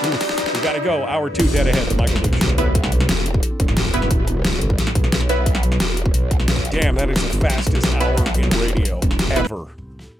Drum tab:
CC |----------------|x---------------|----------------|----------------|
HH |x-x-x-x---------|x-x-x-x-x-x-x-x-|x-x-x-x-x-x-x-x-|x-x-x-x-x-x-x-x-|
SD |oooooooo--------|----o---oo-ooo--|-o-oo------oo--o|----o---oo-ooo--|
BD |----------------|o------o--o-----|o------o--o--o--|o------o--o-----|

CC |----------------|----------------|----------------|
HH |x-x-x-x-x-x-x-x-|x-x-x-x-x-x-x-x-|x-x-x-x-x-x-x-x-|
SD |-o-oo------oo--o|----o---oo-ooo--|-o-oo------oo---|
BD |o------o--o--o--|o------o--o-----|o------o--o--o--|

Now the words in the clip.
Oof, we got to go. Hour two, dead ahead, The Michael Dukes Show. Damn, that is the fastest hour in radio ever.